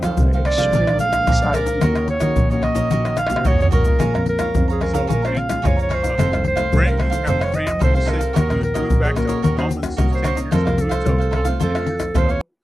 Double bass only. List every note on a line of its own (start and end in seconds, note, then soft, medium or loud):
0.03 0.16 F3 medium
0.19 0.54 C2 medium
0.58 0.70 C2 medium
0.74 1.20 A#1 medium
1.28 1.74 A#1 medium
1.82 2.17 D#2 medium
2.21 2.34 D#3 medium
2.37 2.72 A#1 loud
2.76 2.89 A#1 medium
2.92 3.38 A#1 medium
3.46 3.71 G#1 medium
3.73 3.97 A#1 medium
4.00 4.12 A#1 medium
4.15 4.49 F2 medium
4.55 5.01 F2 loud
5.10 5.56 A#1 medium
5.64 6.10 F#1 medium
6.19 6.30 F1 medium
6.32 6.67 C2 medium
6.73 7.19 C2 loud
7.28 7.73 F1 medium
7.82 8.28 C2 medium
8.36 8.47 D#2 loud
8.50 8.84 A#1 medium
8.91 9.36 A#1 loud
9.44 9.90 D#2 medium
9.98 10.44 C2 medium
10.52 10.64 F2 medium
10.66 11.01 C2 medium
11.06 11.52 C2 loud
11.60 12.07 F2 medium
12.15 12.41 D#2 medium